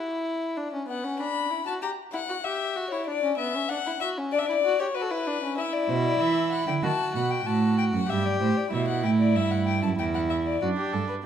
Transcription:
Already playing: E4
0.58 D4
0.73 C#4
0.89 B3 F#5
1.04 C#4
1.20 D4 B5
1.51 E4
1.67 F#4 A5
1.82 G4 A#5
2.13 E4 F#5
2.29 F#4
2.44 G4 E5
2.76 F#4
2.91 E4 C#5
3.06 D4 D5
3.24 C#4
3.38 B3 E5
3.55 C#4
3.69 D4 F#5
3.86 E4
4.01 F#4 E5
4.18 C#4
4.32 D4 D5
4.39 E5
4.46 E4 D5
4.65 F#4
4.79 G4 C#5
4.95 F#4 B4
5.02 A4
5.09 E4 B4
5.27 D4
5.43 C#4
5.58 E4 E5
5.73 D5
5.89 B2 C5
6.05 D5
6.20 E3 E5
6.52 F#5
6.67 D3 G5
6.83 D#3 F#4 A5
7.15 B2 F#5
7.31 G5
7.46 A2 F#4 A5
7.78 G5
7.93 F#2 F#5
8.09 G2 G4 E5
8.25 D5
8.40 A2 C5
8.57 D5
8.72 B2 E4 E5
8.88 F#5
9.04 A2 G5
9.20 D5
9.35 G2 E5
9.51 F#5
9.67 G5
9.82 F#2 A5
9.98 E2 E4 G5
10.15 F#5
10.30 E5
10.47 D5
10.62 F#2 D4 F#4
10.77 G4
10.93 G2 A4
11.08 B4

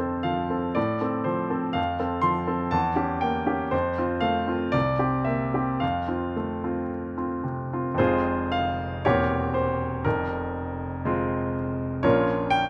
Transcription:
Already playing: F2 C5
0.00 C4 A4
0.23 F3 F5
0.50 C4 A4
0.75 A2 D5
1.01 C4 A4
1.24 F3 C5
1.50 C4 A4
1.73 F2 F5
2.00 C4 A4
2.22 F3 C6
2.47 C4 A4
2.71 E2 A5
2.95 C#4 G4
3.21 A#3 G5
3.46 C#4 G4
3.71 F2 C5
3.98 C4 F4
4.21 A3 F5
4.47 C4 F4
4.72 C2 D5
4.99 C4 G4
5.25 A#3 E5
5.54 C4 G4
5.80 F2 F5
6.08 C4 F4
6.36 A3
6.64 C4 F4
7.18 C4 F4
7.44 C3
7.73 C4 F4
7.94 F2 C5
7.99 F1 G#3 C4 F4 G#4
8.52 F5
9.05 E1 E2 A#3 C4 G4 A#4 C#5
9.54 C5
10.05 F1 F2 A#4
11.05 G#3 C4 F4
12.03 A#1 A#2 F3 C#4 F4 A#4 C#5
12.50 G5

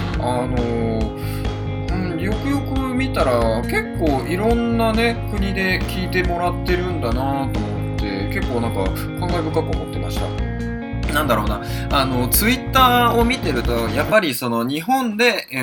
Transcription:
Already playing: G1 F3 A#3 C#4 F4 C#5 G#5 C#6
0.13 G#1 D#3, kick, closed hi-hat
0.36 C4
0.47 G#1
0.57 G#4, kick, snare, closed hi-hat
0.79 G#1 C4
1.01 G#4, kick, closed hi-hat
1.23 G#1 C4
1.45 G#1 G#4, kick, snare, closed hi-hat
1.66 G1 C4
1.88 G#1 D#3, kick, closed hi-hat
2.10 C4
2.21 G#1
2.32 G#1 G#4, kick, snare, closed hi-hat
2.54 G#1 C4
2.76 G#4, kick, closed hi-hat
2.97 G#1 C4
3.20 G#1 G#4, kick, snare, closed hi-hat
3.41 A#1 A#3, kick
3.63 A#3, closed hi-hat
3.85 C#4
3.95 A#1
4.06 F4, kick, snare, closed hi-hat
4.28 A#1 C#4
4.50 F4, kick, closed hi-hat
4.72 A#1 C#4
4.94 A#1 F4, kick, snare, closed hi-hat
5.16 G#1 C#4
5.37 A#1 A#3, kick, closed hi-hat
5.60 C#4
5.70 A#1
5.81 A#1 F4, kick, snare, closed hi-hat
6.03 A#1 C#4
6.24 F4, kick, closed hi-hat
6.46 A#1 C#4
6.68 A#1 F4, kick, snare, closed hi-hat
6.90 G1 C#4
7.12 G#1 D#3, kick, closed hi-hat
7.33 C4
7.44 G#1
7.54 G#1 G#4, kick, snare, closed hi-hat
7.76 G#1 C4
7.98 G#4, kick, closed hi-hat
8.20 G#1 C4
8.42 G#1 G#4, kick, snare, closed hi-hat
8.64 G1 C4
8.86 G#1 D#3, kick, closed hi-hat
9.08 C4
9.19 G#1
9.29 G#1 G#4, kick, snare, closed hi-hat
9.51 G#1 C4
9.73 G#4, kick, closed hi-hat
9.94 G#1 C4
10.16 G#1 G#4, kick, snare, closed hi-hat
10.38 A#1 A#3, kick
10.59 A#3, closed hi-hat
10.82 C#4
10.93 A#1
11.03 F4, kick, snare, closed hi-hat
11.25 A#1 C#4
11.47 F4, kick, closed hi-hat
11.68 A#1 C#4
11.91 A#1 F4, kick, snare, closed hi-hat
12.12 G#1 C#4
12.34 A#1 A#3, kick, closed hi-hat
12.56 C#4
12.67 A#1
12.77 A#1 F4, kick, snare, closed hi-hat
12.99 A#1 C#4
13.21 F4, kick, snare
13.33 snare
13.42 A#1 C#4, snare
13.54 snare
13.65 A#1 F4, kick, snare
13.76 snare
13.86 G1 C#4, snare
13.98 snare
14.08 D#3 D#4 C5 G#5

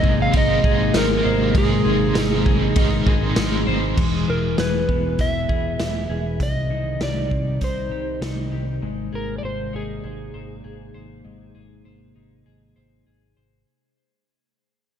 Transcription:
Already playing: C3 G#3 A#3 C4 D#4 A#4 C5 D#5
0.03 G#1 G#4, kick
0.22 F5
0.32 G#1 G#3 C4 D#4, kick, ride
0.37 A#4 D#5
0.64 G#1 G#4, kick
0.92 G#1 G#3 C4 D#4, snare, ride, tambourine
0.97 A#4
1.24 G#1 C5
1.53 G#1 G#3 C4 D#4 A#4, kick, ride
1.58 G#4
1.85 G#1 G#4
2.13 G#1 G#3 C4 D#4, snare, ride, tambourine
2.19 A#4
2.45 G#1 G#4, kick
2.74 G#1 G#3 C4 D#4, kick, ride
2.79 A#4
3.06 G#1 G#4, kick
3.35 G#1 G#3 C4 D#4, snare, ride, tambourine
3.40 A#4
3.67 G#1 C5
3.97 E1 B2 E3 G#3 E4, kick, crash
4.28 E1 E4 A#4
4.58 E1 G#4 B4, snare, closed hi-hat
4.88 E1 B3, kick
5.19 E1 E4 E5, kick, closed hi-hat
5.49 E1 G#4, kick
5.79 E1 E4, snare, closed hi-hat
6.09 E1 G#4
6.40 C2 C3 D#3 G3 D#4 D#5, kick, closed hi-hat
6.70 C2 D#4
7.00 C2 G4 D5, snare, closed hi-hat
7.30 C2 C4, kick
7.61 C2 D#4 C5, kick, closed hi-hat
7.91 C2 G4
8.21 C2 D#4, snare, closed hi-hat
8.52 C2 G4
8.82 G#1 C3 G#3 A#3 D#4
9.13 G#1 G#4 A#4
9.38 D5
9.43 G#1 C5
9.73 G#1 D#4 G#4
10.04 G#1 G#4
10.34 G#1 C5
10.64 G#1 G#4
10.94 G#1 C5
11.25 G#1 G#3
11.55 G#1 G#4
11.85 G#1 C5
12.16 G#1 D#4
12.46 G#1 G#4
12.76 G#1 C5
13.07 G#1 G#4
13.37 G#1 C5

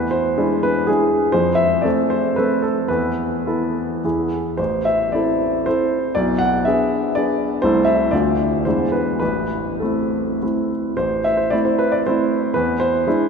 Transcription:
Already playing: E2 B4
0.11 C5
0.38 G#3 D4 E4
0.63 B4
0.87 G#3 D4 E4 G#4
1.32 F2 C5
1.55 E5
1.82 A3 C4 A4 D5
2.10 C5
2.36 A3 C4 A4 B4
2.62 A4
2.88 E2 B4
3.47 B3 E4 A4
4.04 E2 B3 E4 G#4
4.57 A1 C5
4.85 E5
5.12 C4 E4 A4 D5
5.66 C4 E4 A4 C5
6.15 B1 D5
6.38 F#5
6.65 B3 D4 G#4 E5
7.15 B3 D4 G#4 D5
7.62 C2 A3 E4 A4 C5
7.85 E5
8.11 D2 A3 D4 F4 D5
8.65 E2 G#3 D4 E4 C5
8.92 B4
9.20 A1 B4
9.80 A3 C4 E4 A4
10.42 A3 C4 E4
10.97 A1 C5
11.24 E5
11.37 C5
11.50 A3 C4 E4 D5
11.65 C5
11.79 B4
11.92 D5
12.07 A3 C4 E4 C5
12.54 E2 B4
12.80 C5
13.07 G#3 D4 E4

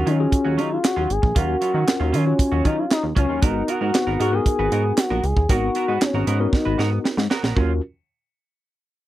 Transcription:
Already playing: C#4 F4 F#4 A#4
0.06 D#3 F#3 C#4 F4, closed hi-hat
0.19 C#4 F4 F#4 G#4, muted clean electric guitar stroke
0.31 muted clean electric guitar stroke, kick, closed hi-hat
0.45 D#2 F#3 C#4 F#4
0.57 D#3 F#3 C#4 D#4 F4, closed hi-hat
0.71 F4, muted clean electric guitar stroke
0.83 F#4, muted clean electric guitar stroke, snare, clap, closed hi-hat
0.96 D#2 F#3 C#4 F4
1.10 G#1 G#4, closed hi-hat
1.22 A#1, muted clean electric guitar stroke, kick
1.35 D#2 F#3 C#4 F4 F#4 A#4 F5, kick, closed hi-hat
1.61 F#3 C#4 F4, closed hi-hat
1.74 D#3 F#3 C#4 F#4
1.86 C#4 F4 F#4 A#4, muted clean electric guitar stroke, snare, clap, closed hi-hat
2.00 D#2 F#3 C#4 F4
2.12 D#3 F#3 C#4 F4, closed hi-hat
2.26 C#4 F4 F#4 C#5, muted clean electric guitar stroke
2.39 muted clean electric guitar stroke, kick, closed hi-hat
2.52 D#2 F#3 C#4 F#4
2.64 D#3 F#3 C#4 D#4 F4, kick, closed hi-hat
2.78 F4, muted clean electric guitar stroke
2.90 D#4, muted clean electric guitar stroke, snare, clap, closed hi-hat
3.03 D#2, muted clean electric guitar stroke
3.15 C#2 F#3 C#4 F4, kick, closed hi-hat
3.29 D#2 F#3 C#4 F4
3.42 G#1 B3 D#4 F#4 A#4, kick, closed hi-hat
3.68 B3 F#4 A#4, closed hi-hat
3.81 G#2 B3 F#4 A#4
3.94 B3 D#4 F#4 B4, muted clean electric guitar stroke, snare, clap, closed hi-hat
4.07 G#1 B3 F#4 A#4
4.20 G#2 B3 F#4 A#4, closed hi-hat
4.32 B3 D#4 F#4 G#4 A#4, muted clean electric guitar stroke
4.46 muted clean electric guitar stroke, kick, closed hi-hat
4.59 G#1 B3 F#4 B4
4.72 G#2 B3 F#4 A#4, closed hi-hat
4.85 muted clean electric guitar stroke
4.97 F#4, muted clean electric guitar stroke, snare, clap, closed hi-hat
5.10 A#1 B3 F#4 A#4
5.24 C#2 G#4, muted clean electric guitar stroke, closed hi-hat
5.37 D#2, muted clean electric guitar stroke, kick
5.49 G#1 B3 D#4 F#4 A#4, kick, closed hi-hat
5.75 B3 F#4 A#4, closed hi-hat
5.88 G#2 B3 F#4 B4
6.01 B3 C#4 D#4 F#4 C#5, muted clean electric guitar stroke, snare, clap, closed hi-hat
6.14 G#1 B3 F#4 A#4
6.27 G#2 B3 F#4 A#4, closed hi-hat
6.40 B3 D#4 F#4 A#4, muted clean electric guitar stroke
6.53 D#4, muted clean electric guitar stroke, kick, snare
6.65 G#1 B3 F#4 B4
6.78 G#2 B3 F#4 A#4, snare
6.91 muted clean electric guitar stroke
7.04 muted clean electric guitar stroke, snare
7.17 G#2, muted clean electric guitar stroke, snare
7.30 B3 F#4 A#4, snare
7.43 A#1 B3 F#4 A#4, snare
7.56 D#2 F#3 C#4 F4 F#4 A#4, kick

